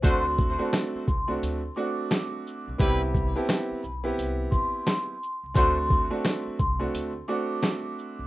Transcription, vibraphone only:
X:1
M:4/4
L:1/16
Q:"Swing 16ths" 1/4=87
K:Dmix
V:1 name="Vibraphone"
c'3 a z2 c' z3 d'6 | b3 a z2 b z3 c'6 | c'3 a z2 c' z3 d'6 |]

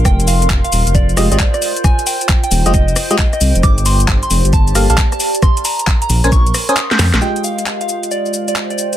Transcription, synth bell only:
X:1
M:4/4
L:1/16
Q:"Swing 16ths" 1/4=134
K:Fdor
V:1 name="Synth bell"
g z f2 z f2 z d2 z d z d2 z | a z g2 z g2 z e2 z e z e2 z | d' z c'2 z c'2 z =a2 z a z a2 z | c' z b2 z b2 z _d'2 z e' z g'2 z |
g z f2 z f2 z d2 z d z d2 z |]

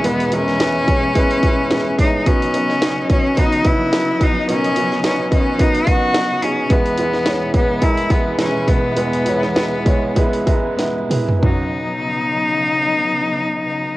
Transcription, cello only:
X:1
M:4/4
L:1/8
Q:"Swing 16ths" 1/4=108
K:B
V:1 name="Cello"
B, C6 D | C3 C D E2 D | C2 C C D F2 C | B,3 B, E B, C B,- |
B,6 z2 | D8 |]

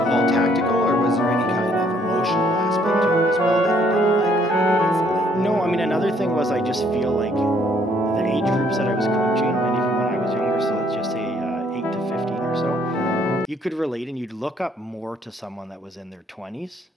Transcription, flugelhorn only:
X:1
M:3/4
L:1/8
Q:1/4=107
K:F#phr
V:1 name="Flugelhorn"
C2 F2 D2 | F F A2 B2 | c F ^G2 A2 | A2 F2 F2 |
^G2 E2 E2 | [K:Em] E2 F2 F2 | G4- G z | B,4 C E |]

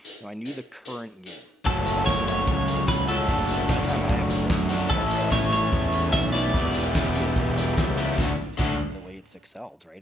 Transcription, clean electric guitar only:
X:1
M:4/4
L:1/8
Q:1/4=147
K:D
V:1 name="Clean electric guitar"
z8 | A2 c c3 B A- | A2 z6 | A2 c c3 e d- |
d2 z6 | z8 |]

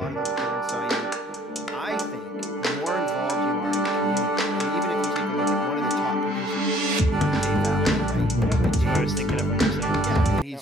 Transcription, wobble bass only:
X:1
M:4/4
L:1/8
Q:"Swing 16ths" 1/4=138
K:Cdor
V:1 name="Wobble bass" clef=bass
G,,,6 D,,2- | D,,2 A,,,2 z3 G,,, | G,,,6 D,,2- | D,,2 A,,,2 z4 |
G,,,4 B,,,4 | G,,,4 G,,,4 |]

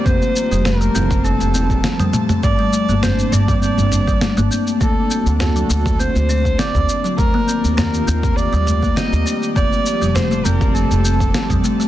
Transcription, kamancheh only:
X:1
M:4/4
L:1/16
Q:"Swing 16ths" 1/4=101
K:Gm
V:1 name="Kamancheh"
c4 B4 A6 z2 | d4 c2 d2 d6 z2 | A4 A4 c4 d3 z | B4 B4 d4 e3 z |
d4 c2 B2 A6 z2 |]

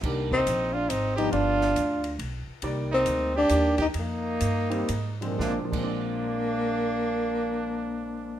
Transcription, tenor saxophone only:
X:1
M:3/4
L:1/8
Q:"Swing" 1/4=132
K:Bbmix
V:1 name="Tenor saxophone"
z C2 D C E | D4 z2 | z C2 D2 E | B,4- B, z |
B, B,4- B,- | B,6 |]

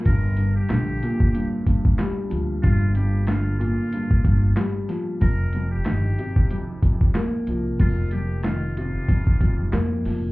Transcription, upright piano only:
X:1
M:4/4
L:1/8
Q:"Swing 16ths" 1/4=93
K:Gm
V:1 name="Upright piano" clef=bass
G,, G,, D, B,, G,, G,, G, F, | G,, G,, D, B,, G,, G,, G, F, | F,, F,, E, C, F,, F,, B, F, | F,, F,, E, C, F,, F,, B, F, |]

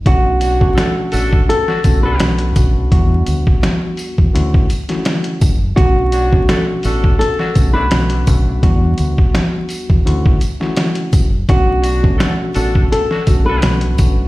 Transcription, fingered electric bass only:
X:1
M:4/4
L:1/16
Q:"Swing 16ths" 1/4=84
K:Bm
V:1 name="Fingered electric bass" clef=bass
B,,,4 z2 A,,,2 z2 B,,,2 B,,,2 B,,,2 | E,,2 D,, z4 E,, D,,2 z4 F,,,2 | B,,,4 z2 A,,,2 z2 B,,,2 B,,,2 B,,,2 | E,,2 D,, z4 E,, D,,2 z4 F,,,2 |
B,,,4 z2 A,,,2 z2 B,,,2 B,,,2 B,,,2 |]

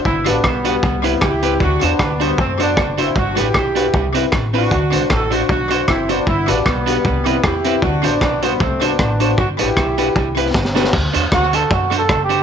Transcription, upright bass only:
X:1
M:4/4
L:1/8
Q:"Swing" 1/4=154
K:Dmix
V:1 name="Upright bass" clef=bass
G,,, A,,, B,,,2 C,,2 ^C,,2 | D,, E,, D,,2 F,,2 F,,,2 | G,,, A,,, B,,,2 C,,2 A,,,2 | D,, C,, A,,,2 B,,,2 F,,,2 |
G,,, A,,, B,,,2 C,,2 E,,2 | D,, A,,, B,,,2 C,,2 A,,,2 | G,,, A,,, B,,,2 C,,2 G,,,2 | D,, E,, D,,2 F,,2 F,,,2 |]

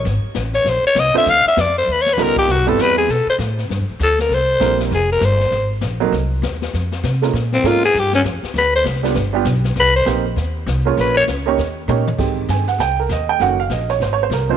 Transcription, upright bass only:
X:1
M:4/4
L:1/8
Q:"Swing" 1/4=198
K:Ab
V:1 name="Upright bass" clef=bass
A,,, z =A,,,2 B,,, z C,, z | =D,, z F,,2 ^D,,2 _D,, z | (3C,, =B,,, G,,, =E,,2 =B,, z =A,,2 | (3G,, F,, =D,, D,,2 C,,2 B,,,2 |
F,,,2 G,,,2 A,,,2 B,,,2 | C,,2 E,,2 F,,2 C,2 | B,,2 A,,2 G,,2 F,, z | =D,,2 C,,2 G,,,2 =B,,,2 |
C,,2 B,,,2 E,,2 C,,2 | B,,,2 D,,2 E,,2 B,,2 | A,,2 G,,2 C,,2 E,,2 | _G,,,2 B,,,2 A,,,2 C,,2 |]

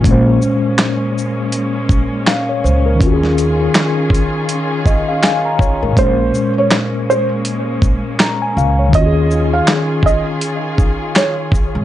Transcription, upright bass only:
X:1
M:4/4
L:1/16
Q:"Swing 16ths" 1/4=81
K:Bbm
V:1 name="Upright bass" clef=bass
B,,,2 z12 D,,2 | E,,4 z8 z3 A,,, | B,,,2 z12 D,,2 | E,,4 z8 z3 A,,, |]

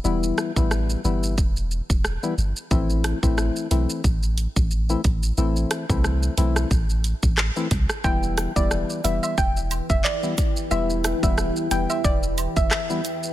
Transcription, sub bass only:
X:1
M:4/4
L:1/16
Q:"Swing 16ths" 1/4=90
K:Em
V:1 name="Sub bass" clef=bass
E,,,2 z A,,,3 G,,,2 E,,,3 E,,,2 z G,,, z | A,,,3 A,,,2 z B,,, z A,,,3 A,,,3 A,,,2 | A,,,2 z C,,3 B,,,2 A,,,3 A,,,2 z C,, z | E,,,3 E,,,2 z =F,,, z E,,,3 F,,, z4 |
E,,,3 E,,,2 z =F,,, z E,,,3 F,,, z4 |]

